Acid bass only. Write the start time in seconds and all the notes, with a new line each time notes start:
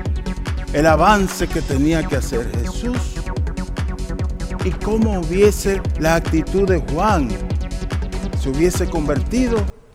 0.16 F#4
0.26 F#3
0.47 F#4
0.57 F#3
0.78 F#4
0.88 F#3
1.09 E3
1.19 F#3
1.40 E3
1.50 F#4
1.71 F#3
1.92 E3
2.02 F#3
2.23 E3
2.33 F#3
2.54 E3
2.64 F#3
2.85 E3
2.95 F#3
3.16 E3
3.26 F#3
3.47 E3
3.57 F#3
3.78 E3
3.88 F#3
4.09 E3
4.19 F#3
4.40 E3
4.50 F#3
4.71 E3
4.81 F#3
5.02 E3
5.12 F#3
5.33 E3
5.43 F#3
5.64 E3
5.74 F#3
5.95 E3
6.05 F#3
6.26 E3
6.37 F#3
6.57 E3
6.68 F#3
6.88 E3
6.99 F#3
7.19 E3
7.30 F#3
7.50 E3
7.61 F#3
7.81 F#3
7.92 F#3
8.02 F#3
8.12 F#4
8.23 G3
8.43 F#3
8.54 F#3
8.74 F#3
8.85 F#3
9.05 F#3
9.16 F#3
9.37 F#3
9.47 F#3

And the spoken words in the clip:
el avance que tenía que hacer Jesús? ¿Y cómo hubiese la actitud de Juan se hubiese convertido